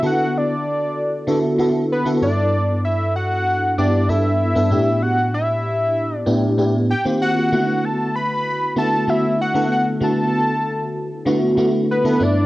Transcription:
0.00 0.02 D3 medium
0.00 1.13 D3 medium
0.00 0.02 B3 medium
0.00 1.13 B3 medium
0.00 0.03 E4 medium
0.00 1.13 E4 medium
0.00 0.03 F#4 medium
0.00 1.14 F#4 medium
0.00 0.03 A4 medium
0.00 1.14 A4 medium
0.06 0.39 F#5 loud
0.37 1.61 D5 medium
1.27 1.55 D3 medium
1.27 1.55 B3 medium
1.27 1.56 E4 medium
1.27 1.56 F#4 medium
1.27 1.56 A4 medium
1.58 2.00 D3 medium
1.58 2.00 B3 medium
1.58 2.01 E4 medium
1.58 2.01 F#4 medium
1.58 2.01 A4 medium
1.92 2.06 B4 medium
2.05 2.21 D3 medium
2.05 2.20 B3 medium
2.05 2.21 E4 medium
2.05 2.22 F#4 medium
2.05 2.21 A4 medium
2.21 3.32 G2 medium
2.21 3.32 B3 medium
2.21 3.32 D4 medium
2.21 3.32 E4 medium
2.21 3.32 A4 medium
2.21 2.81 D5 loud
2.85 3.14 E5 medium
3.16 3.74 F#5 loud
3.78 4.05 G2 medium
3.78 4.06 B3 medium
3.78 4.06 D4 medium
3.78 4.06 E4 medium
3.78 4.06 G4 medium
3.78 4.10 D5 loud
4.08 4.50 G2 medium
4.08 4.50 B3 medium
4.08 4.50 D4 medium
4.08 4.51 E4 medium
4.08 4.51 A4 medium
4.08 5.04 E5 loud
4.55 4.71 G2 medium
4.55 4.69 B3 medium
4.55 4.70 D4 medium
4.55 4.70 E4 medium
4.55 4.72 A4 medium
4.70 5.81 A2 medium
4.70 5.81 B3 medium
4.70 5.82 D4 medium
4.70 5.82 E4 medium
4.70 5.82 G4 medium
5.02 5.34 F#5 loud
5.34 6.16 E5 medium
6.16 6.55 D5 medium
6.26 6.54 A2 medium
6.26 6.54 B3 medium
6.26 6.55 D4 medium
6.26 6.55 E4 medium
6.26 6.55 G4 medium
6.58 6.89 A2 medium
6.58 6.89 B3 medium
6.58 6.90 D4 medium
6.58 6.90 E4 medium
6.58 6.90 G4 medium
6.90 7.04 G5 loud
7.05 7.47 D#3 medium
7.05 7.47 A#3 medium
7.05 7.47 C4 medium
7.05 7.47 F4 medium
7.05 7.47 G4 medium
7.22 7.86 F#5 loud
7.52 8.62 D3 medium
7.52 8.62 A3 medium
7.52 8.62 B3 medium
7.52 8.63 E4 medium
7.52 8.63 F#4 medium
7.85 8.15 A5 medium
8.16 8.74 B5 loud
8.76 9.04 D3 medium
8.76 9.04 A3 medium
8.76 9.04 B3 medium
8.76 9.04 E4 medium
8.76 9.04 F#4 medium
8.76 9.11 A5 loud
9.07 9.49 D3 medium
9.07 9.49 A3 medium
9.07 9.49 B3 medium
9.07 9.49 E4 medium
9.07 9.50 F#4 medium
9.07 9.40 E5 medium
9.42 9.69 F#5 medium
9.54 9.96 D3 medium
9.54 9.96 A3 medium
9.54 9.96 B3 medium
9.54 9.96 E4 medium
9.54 9.97 A4 medium
9.72 9.86 F#5 medium
10.00 11.11 D3 medium
10.00 11.11 A3 medium
10.00 11.11 B3 medium
10.00 11.12 E4 medium
10.00 11.12 F#4 medium
10.00 11.23 A5 loud
11.25 11.53 D3 medium
11.25 11.54 A3 medium
11.25 11.54 B3 medium
11.25 11.54 E4 medium
11.25 11.54 F#4 medium
11.57 11.98 D3 medium
11.57 11.98 A3 medium
11.57 11.99 B3 medium
11.57 11.99 E4 medium
11.57 11.99 F#4 medium
11.91 12.24 B4 loud
12.04 12.20 D3 medium
12.04 12.18 A3 medium
12.04 12.19 B3 medium
12.04 12.19 E4 medium
12.04 12.20 A4 medium
12.19 12.46 G2 medium
12.19 12.46 A3 medium
12.19 12.46 B3 medium
12.19 12.46 D4 medium
12.19 12.46 E4 medium
12.19 12.46 D5 loud

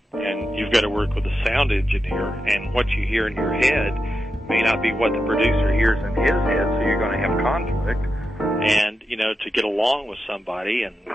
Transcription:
0.13 0.90 A#3 soft
0.13 0.90 D#4 soft
0.13 0.90 A4 soft
0.13 0.91 D5 soft
0.41 0.85 G1 medium
0.97 1.41 G1 medium
1.54 1.97 G1 medium
2.08 2.52 G1 medium
2.08 2.25 G3 medium
2.08 2.25 C4 soft
2.08 2.25 F4 soft
2.08 2.25 A#4 medium
2.64 3.08 G1 medium
3.20 3.64 G1 medium
3.37 3.74 F3 medium
3.37 3.74 A#3 medium
3.37 3.74 D#4 medium
3.37 3.75 A4 medium
3.76 4.20 G1 medium
4.34 4.77 G1 medium
4.49 4.86 G3 medium
4.49 4.87 C4 soft
4.49 4.87 F4 medium
4.49 4.87 A#4 medium
4.89 5.32 G1 medium
5.04 5.31 A3 medium
5.04 5.31 D4 medium
5.04 5.31 G4 soft
5.04 5.31 C5 medium
5.32 5.70 A#3 medium
5.32 5.70 D#4 medium
5.32 5.70 A4 medium
5.32 5.70 D5 medium
5.44 5.88 G1 medium
6.00 6.44 G1 medium
6.17 6.43 G3 medium
6.17 6.43 C4 medium
6.17 6.43 F4 medium
6.17 6.43 A#4 medium
6.45 6.82 A#3 medium
6.45 6.82 D#4 medium
6.45 6.83 A4 medium
6.45 6.82 D5 medium
6.56 7.00 G1 medium
6.84 7.25 G3 medium
6.84 7.26 C4 medium
6.84 7.25 F4 soft
6.84 7.26 A#4 medium
7.13 7.56 G1 medium
7.28 7.39 F3 medium
7.28 7.39 A#3 medium
7.28 7.39 D#4 medium
7.28 7.39 A4 medium
7.68 8.12 G1 medium
8.24 8.67 G1 medium
8.40 8.77 F3 medium
8.40 8.77 A#3 medium
8.40 8.77 D#4 medium
8.40 8.77 A4 medium

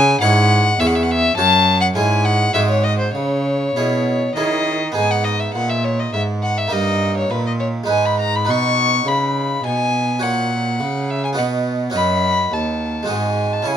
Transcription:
0.00 0.19 C#3 medium
0.00 0.21 C#3 loud
0.00 0.20 G#5 loud
0.21 0.75 G#2 medium
0.21 0.79 G#2 loud
0.21 0.63 C#4 medium
0.21 0.63 E4 medium
0.21 0.64 C#5 medium
0.21 0.81 F#5 loud
0.80 1.36 E2 medium
0.80 1.33 E2 medium
0.80 1.34 C#4 medium
0.80 1.34 G#4 medium
0.80 1.34 C#5 medium
0.80 0.88 E5 loud
0.87 0.97 F#5 medium
0.95 1.05 E5 medium
1.03 1.13 F#5 medium
1.11 1.36 E5 loud
1.37 1.94 F#2 medium
1.37 1.92 F#2 medium
1.37 1.92 C#4 medium
1.37 1.92 F#4 medium
1.37 1.92 C#5 medium
1.37 1.80 A5 loud
1.81 1.87 F#5 loud
1.95 2.50 G#2 medium
1.95 2.53 G#2 medium
1.95 2.53 G#3 medium
1.95 2.50 C#4 medium
1.95 2.51 E4 medium
1.95 2.51 G#4 soft
1.95 2.26 G#5 loud
2.25 2.53 F#5 loud
2.54 3.14 G#2 medium
2.54 3.11 G#2 medium
2.54 3.13 G#3 medium
2.54 3.11 C4 soft
2.54 3.11 F#4 soft
2.54 3.11 G#4 soft
2.54 2.60 E5 loud
2.69 2.85 C#5 medium
2.84 2.98 D#5 medium
2.99 3.14 C5 medium
3.14 3.74 C#3 medium
3.14 3.72 C#3 medium
3.14 4.33 C#5 medium
3.76 4.35 B2 medium
3.76 4.32 B2 medium
3.76 4.20 C#4 soft
3.76 4.20 E4 soft
3.76 4.20 G#4 soft
4.35 4.92 D#3 medium
4.35 4.95 D#3 medium
4.35 4.80 C#4 soft
4.35 4.80 E4 soft
4.35 4.80 G#4 soft
4.35 4.92 D#5 medium
4.92 6.66 B3 medium
4.92 6.67 D#4 soft
4.92 6.67 G#4 medium
4.92 5.12 G#5 loud
4.97 5.51 G#2 medium
5.11 5.26 F#5 medium
5.24 5.41 D#5 medium
5.39 5.53 E5 medium
5.54 6.10 A#2 medium
5.54 6.13 A#2 medium
5.54 5.71 F#5 medium
5.69 5.86 E5 medium
5.84 6.01 C#5 medium
5.99 6.13 D#5 medium
6.13 6.68 G#2 soft
6.13 6.71 G#2 medium
6.13 6.21 E5 medium
6.43 6.59 F#5 medium
6.58 6.74 E5 medium
6.68 7.83 A#3 soft
6.68 7.84 D#4 soft
6.68 7.84 A#4 soft
6.72 7.26 G2 medium
6.72 7.29 G2 medium
6.72 7.16 D#5 medium
7.17 7.32 C#5 medium
7.30 7.85 A#2 medium
7.30 7.88 A#2 medium
7.30 7.45 B4 medium
7.46 7.52 D#5 medium
7.60 7.68 C#5 medium
7.84 8.43 G#3 soft
7.84 8.44 D#4 medium
7.84 8.45 B4 soft
7.88 8.43 G#2 soft
7.88 8.50 G#2 medium
7.88 8.07 G#5 medium
8.05 8.19 B5 medium
8.20 8.37 A#5 loud
8.35 8.51 B5 medium
8.45 9.02 B2 medium
8.45 9.06 B2 medium
8.45 10.17 D#4 soft
8.45 10.17 B4 soft
8.50 9.09 C#6 loud
9.06 9.60 C#3 soft
9.06 9.63 C#3 medium
9.06 9.65 B5 medium
9.64 10.18 B2 medium
9.64 10.24 B2 medium
9.64 10.25 G#5 loud
10.19 10.76 A#2 medium
10.19 10.82 A#2 medium
10.19 11.33 F#4 soft
10.19 11.33 C#5 soft
10.19 11.12 F#5 medium
10.80 11.33 C#3 medium
10.80 11.39 C#3 medium
11.10 11.24 E5 medium
11.24 11.30 G#5 medium
11.33 11.91 B3 soft
11.33 11.90 F#4 soft
11.33 11.92 D#5 soft
11.37 11.91 B2 soft
11.37 11.95 B2 medium
11.37 11.46 F#5 medium
11.90 13.03 C#4 soft
11.90 13.04 F#4 soft
11.90 13.05 D#5 soft
11.94 12.48 F#2 medium
11.94 12.51 F#2 medium
11.94 12.55 B5 loud
12.52 13.05 D#2 soft
12.52 13.09 D#2 medium
12.52 13.09 A5 medium
13.03 13.62 G#3 medium
13.03 13.62 C4 soft
13.03 13.63 F#4 soft
13.07 13.62 G#2 soft
13.07 13.66 G#2 medium
13.07 13.64 D#5 soft
13.07 13.55 G#5 medium
13.53 13.69 A5 medium
13.62 13.77 C#4 soft
13.62 13.77 E4 soft
13.62 13.77 C#5 soft
13.67 13.77 C#3 medium
13.67 13.77 G#5 medium

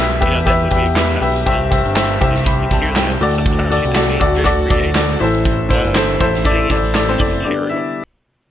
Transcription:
0.00 0.24 B1 medium
0.00 0.18 B2 medium
0.00 3.18 E3 medium
0.00 1.45 G3 medium
0.00 1.45 B3 medium
0.00 0.21 G4 medium
0.00 3.18 G4 medium
0.00 0.22 B4 medium
0.00 0.22 E5 loud
0.11 closed hi-hat soft
0.21 0.68 E2 medium
0.21 0.41 G4 medium
0.21 0.42 B4 medium
0.21 0.42 E5 medium
0.21 kick medium
0.21 closed hi-hat medium
0.36 closed hi-hat soft
0.46 0.66 G4 loud
0.46 0.67 B4 medium
0.46 0.67 E5 loud
0.46 kick medium
0.46 closed hi-hat medium
0.60 closed hi-hat soft
0.70 1.18 E2 loud
0.70 0.91 G4 medium
0.70 0.91 B4 medium
0.70 0.92 E5 medium
0.70 kick medium
0.70 closed hi-hat medium
0.85 closed hi-hat medium
0.96 1.16 G4 medium
0.96 1.17 B4 medium
0.96 1.17 E5 medium
0.96 snare loud
0.96 clap medium
1.11 closed hi-hat soft
1.21 1.44 B1 medium
1.21 1.41 G4 medium
1.21 1.42 B4 medium
1.21 1.42 E5 medium
1.21 open hi-hat medium
1.36 closed hi-hat medium
1.46 1.83 C2 loud
1.46 2.17 G2 medium
1.46 3.20 G3 medium
1.46 3.20 C4 medium
1.46 1.66 G4 loud
1.46 1.67 C5 medium
1.46 1.67 E5 loud
1.46 kick loud
1.46 closed hi-hat medium
1.71 1.91 G4 medium
1.71 1.91 C5 medium
1.71 1.92 E5 medium
1.71 kick medium
1.71 closed hi-hat medium
1.86 2.19 G1 medium
1.86 closed hi-hat medium
1.95 2.16 G4 medium
1.95 2.16 C5 medium
1.95 2.17 E5 medium
1.95 snare loud
1.95 clap medium
2.11 closed hi-hat soft
2.21 2.68 C2 loud
2.21 2.41 G4 medium
2.21 2.41 C5 medium
2.21 2.42 E5 medium
2.21 kick medium
2.21 closed hi-hat medium
2.35 snare soft
2.35 closed hi-hat soft
2.46 2.70 B5 medium
2.46 kick medium
2.46 closed hi-hat medium
2.71 3.17 C2 medium
2.71 2.95 A5 medium
2.71 kick medium
2.71 closed hi-hat medium
2.85 closed hi-hat medium
2.96 3.44 G5 medium
2.96 snare loud
2.96 clap medium
3.21 3.81 D2 medium
3.21 3.92 A2 medium
3.21 5.19 D3 medium
3.21 5.19 F#3 medium
3.21 5.19 A3 medium
3.21 3.62 F#4 medium
3.21 5.19 F#4 medium
3.21 3.62 A4 medium
3.21 3.63 D5 medium
3.21 open hi-hat medium
3.35 closed hi-hat medium
3.46 kick loud
3.46 closed hi-hat medium
3.60 closed hi-hat soft
3.70 3.91 F#4 medium
3.70 3.91 A4 medium
3.70 3.91 D5 medium
3.70 closed hi-hat medium
3.84 4.18 C2 medium
3.84 closed hi-hat medium
3.95 4.15 F#4 medium
3.95 4.16 A4 medium
3.95 4.16 D5 medium
3.95 snare loud
3.95 clap medium
4.20 4.67 D2 medium
4.20 4.40 F#4 medium
4.20 4.41 A4 medium
4.20 4.41 D5 loud
4.20 kick medium
4.20 closed hi-hat medium
4.35 snare soft
4.35 closed hi-hat soft
4.44 4.65 F#4 loud
4.44 4.65 A4 medium
4.44 4.66 D5 loud
4.44 kick medium
4.44 closed hi-hat medium
4.69 5.17 D2 loud
4.69 4.90 F#4 medium
4.69 4.90 A4 medium
4.69 4.91 D5 medium
4.69 kick medium
4.69 closed hi-hat medium
4.84 closed hi-hat medium
4.95 5.15 F#4 medium
4.95 5.15 A4 medium
4.95 5.16 D5 medium
4.95 snare loud
4.95 clap medium
5.09 closed hi-hat soft
5.20 5.81 A1 loud
5.20 5.91 A2 medium
5.20 7.28 C3 medium
5.20 5.91 E3 medium
5.20 7.28 E3 medium
5.20 7.28 A3 medium
5.20 5.61 E4 medium
5.20 7.28 E4 medium
5.20 5.61 A4 medium
5.20 5.62 C5 medium
5.20 open hi-hat medium
5.35 closed hi-hat medium
5.45 kick medium
5.45 closed hi-hat medium
5.69 5.90 E4 medium
5.69 5.90 A4 medium
5.69 5.90 C5 medium
5.69 kick medium
5.69 closed hi-hat medium
5.84 6.18 G1 medium
5.84 closed hi-hat soft
5.95 6.15 E4 medium
5.95 6.15 A4 medium
5.95 6.15 C5 medium
5.95 snare loud
5.95 clap medium
6.10 closed hi-hat soft
6.20 6.67 A1 medium
6.20 6.40 E4 medium
6.20 6.40 A4 medium
6.20 6.40 C5 loud
6.20 kick medium
6.20 closed hi-hat medium
6.35 snare soft
6.35 closed hi-hat soft
6.45 6.65 E4 medium
6.45 6.65 A4 medium
6.45 6.65 D5 loud
6.45 kick medium
6.45 closed hi-hat medium
6.60 closed hi-hat soft
6.69 7.16 A1 loud
6.69 6.90 E4 medium
6.69 6.90 A4 medium
6.69 6.90 D5 medium
6.69 kick medium
6.69 closed hi-hat medium
6.84 closed hi-hat medium
6.94 7.08 A3 medium
6.94 7.15 E4 medium
6.94 7.09 A4 medium
6.94 7.15 D5 medium
6.94 snare loud
6.94 clap medium
7.09 7.43 C4 medium
7.09 7.46 C5 medium
7.09 closed hi-hat soft
7.19 7.43 F#1 medium
7.19 7.40 E4 medium
7.19 7.40 A4 medium
7.19 7.40 D5 medium
7.19 kick medium
7.19 open hi-hat medium
7.34 closed hi-hat medium
7.44 8.04 D3 medium
7.44 8.04 D3 soft
7.44 8.04 G3 medium
7.44 8.04 G3 soft
7.44 8.04 B3 medium
7.44 8.04 B3 soft
7.44 7.69 D4 medium
7.44 8.04 G4 medium
7.44 7.70 D5 medium
7.69 8.04 E4 medium
7.69 8.04 E5 medium

